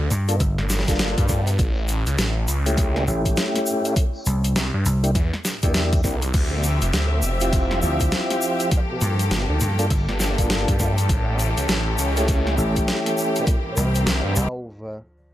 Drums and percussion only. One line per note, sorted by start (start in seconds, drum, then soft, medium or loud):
0.10 closed hi-hat soft
0.10 shaker medium
0.28 closed hi-hat medium
0.28 shaker medium
0.40 kick loud
0.40 closed hi-hat medium
0.40 shaker soft
0.58 snare soft
0.70 snare medium
0.70 shaker loud
0.79 snare soft
0.88 kick medium
0.88 snare soft
0.88 closed hi-hat medium
0.88 shaker medium
0.94 snare soft
0.99 snare loud
0.99 closed hi-hat medium
0.99 shaker soft
1.18 kick loud
1.18 closed hi-hat medium
1.29 kick medium
1.29 snare soft
1.29 shaker medium
1.47 closed hi-hat medium
1.47 shaker soft
1.59 kick loud
1.59 closed hi-hat medium
1.59 shaker soft
1.88 closed hi-hat soft
1.88 shaker medium
2.06 closed hi-hat medium
2.06 shaker soft
2.18 snare loud
2.18 closed hi-hat medium
2.18 shaker soft
2.48 closed hi-hat soft
2.48 shaker medium
2.66 closed hi-hat medium
2.66 shaker soft
2.77 kick loud
2.77 closed hi-hat medium
2.77 shaker soft
2.96 snare soft
3.08 shaker medium
3.25 kick medium
3.25 closed hi-hat medium
3.25 shaker medium
3.36 snare loud
3.36 closed hi-hat medium
3.36 shaker soft
3.55 snare soft
3.55 closed hi-hat medium
3.66 shaker medium
3.85 closed hi-hat medium
3.85 shaker soft
3.96 kick loud
3.96 closed hi-hat medium
3.96 shaker soft
4.26 closed hi-hat soft
4.26 shaker medium
4.44 closed hi-hat medium
4.44 shaker medium
4.56 snare loud
4.56 closed hi-hat medium
4.56 shaker soft
4.86 closed hi-hat soft
4.86 shaker medium
5.04 closed hi-hat medium
5.04 shaker soft
5.15 kick loud
5.15 closed hi-hat medium
5.15 shaker soft
5.33 snare soft
5.45 snare medium
5.45 closed hi-hat soft
5.45 shaker medium
5.62 kick medium
5.62 closed hi-hat medium
5.62 shaker medium
5.74 snare loud
5.74 closed hi-hat medium
5.74 shaker soft
5.93 kick loud
5.93 closed hi-hat medium
6.04 kick medium
6.04 snare soft
6.04 shaker medium
6.22 closed hi-hat medium
6.22 shaker soft
6.34 kick loud
6.34 closed hi-hat medium
6.34 crash medium
6.34 shaker soft
6.64 closed hi-hat soft
6.64 shaker medium
6.81 closed hi-hat medium
6.81 shaker medium
6.93 snare loud
6.93 closed hi-hat medium
6.93 shaker soft
7.22 shaker medium
7.40 closed hi-hat medium
7.40 shaker medium
7.53 kick loud
7.53 closed hi-hat medium
7.53 shaker soft
7.71 snare soft
7.82 shaker medium
8.00 kick medium
8.00 closed hi-hat medium
8.00 shaker medium
8.11 snare loud
8.11 closed hi-hat medium
8.11 shaker soft
8.30 snare soft
8.30 closed hi-hat medium
8.42 shaker loud
8.60 closed hi-hat medium
8.60 shaker soft
8.71 kick loud
8.71 closed hi-hat medium
8.71 shaker soft
9.01 closed hi-hat soft
9.01 shaker medium
9.19 closed hi-hat medium
9.19 shaker medium
9.31 snare loud
9.31 closed hi-hat medium
9.31 shaker soft
9.60 closed hi-hat soft
9.60 shaker loud
9.79 closed hi-hat medium
9.79 shaker medium
9.90 kick loud
9.90 closed hi-hat medium
9.90 shaker soft
10.09 snare soft
10.20 snare medium
10.20 shaker medium
10.38 kick medium
10.38 closed hi-hat medium
10.38 shaker medium
10.50 snare loud
10.50 closed hi-hat medium
10.50 shaker soft
10.68 kick loud
10.68 closed hi-hat medium
10.80 kick medium
10.80 snare soft
10.80 shaker loud
10.98 closed hi-hat medium
10.98 shaker medium
11.09 kick loud
11.09 closed hi-hat medium
11.09 shaker soft
11.39 closed hi-hat soft
11.39 shaker medium
11.57 closed hi-hat medium
11.57 shaker medium
11.68 snare loud
11.68 closed hi-hat medium
11.68 shaker soft
11.98 closed hi-hat soft
11.98 shaker loud
12.17 closed hi-hat medium
12.17 shaker medium
12.28 kick loud
12.28 closed hi-hat medium
12.28 shaker soft
12.47 snare soft
12.58 shaker loud
12.76 kick medium
12.76 closed hi-hat medium
12.76 shaker medium
12.88 snare loud
12.88 closed hi-hat medium
12.88 shaker soft
13.06 snare soft
13.06 closed hi-hat medium
13.18 shaker medium
13.36 closed hi-hat medium
13.36 shaker medium
13.47 kick loud
13.47 closed hi-hat medium
13.47 shaker soft
13.77 closed hi-hat soft
13.77 shaker loud
13.95 closed hi-hat medium
13.95 shaker medium
14.07 snare loud
14.07 closed hi-hat medium
14.07 shaker soft
14.36 closed hi-hat soft
14.36 shaker loud